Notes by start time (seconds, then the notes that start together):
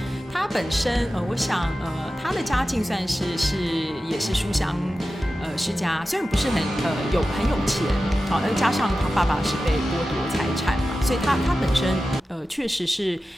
Already playing: C2 C3 C5
0.06 C4, open hi-hat
0.28 G3
0.50 C4, snare, open hi-hat
0.62 E2
0.73 E4, kick
0.95 A2 C3, kick, open hi-hat
1.28 C2
1.40 C4, snare, open hi-hat
1.63 C2 C5, kick
1.74 C2
1.85 C4, open hi-hat
2.07 C3 G3
2.30 C2 C4, snare, open hi-hat
2.53 F2 F3, kick
2.75 F2 F3, open hi-hat
3.09 C2
3.21 G3, snare, open hi-hat
3.43 D3 C5, kick
3.53 F2
3.66 G3, open hi-hat
3.88 A3
4.11 G3, snare, open hi-hat
4.21 A2
4.33 F4, kick
4.55 D3 F3, kick, open hi-hat
4.89 F2
5.00 G3, snare, open hi-hat
5.22 F2 C5, kick
5.33 F2
5.44 G3, open hi-hat
5.67 F3 A3
5.89 G3
6.11 F4
6.33 G2 D3 G3 B3 D4, kick, crash
6.56 G2 G3 B3 D4
6.78 G2 B2 D3 G3 B3 D4, snare, open hi-hat
7.00 G3 B3 D4
7.11 G2, kick
7.23 kick, open hi-hat
7.45 kick
7.57 G2
7.66 B2 D3 G3 B3 D4, snare, open hi-hat
7.88 G3 B3 D4, kick
8.11 G2 D3 G3 B3 D4, kick, open hi-hat
8.33 G2 G3 B3 D4
8.55 G2 D3 G3 B3 D4, snare, open hi-hat
8.78 G3 B3 D4
8.90 kick
9.01 B2, kick, open hi-hat
9.23 kick
9.44 D2 D3 G3 B3 D4, snare, open hi-hat
9.67 C2 C3 G3 C4 E4, kick, crash
9.89 C2 C3 G3 C4 E4
10.11 C2 G3 C4 E4
10.34 E2 C3 G3 C4 E4, snare, open hi-hat
10.56 G3 C4 E4
10.68 C2, kick
10.79 kick, open hi-hat
11.02 kick
11.12 C2
11.23 E2 C3 G3 C4 E4, snare, open hi-hat
11.45 C3 G3 C4 E4, kick
11.67 C3 G3 C4 E4, kick, open hi-hat
11.90 C2 G3 C4 E4
12.12 C2 C3 G3 C4 E4, snare, open hi-hat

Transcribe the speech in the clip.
他本身呃，我想呃，他的家境算是是也是书香。呃，世家虽然不是很呃有很有钱，好，那加上他爸爸是被剥夺财产嘛，所以他他本身呃确实是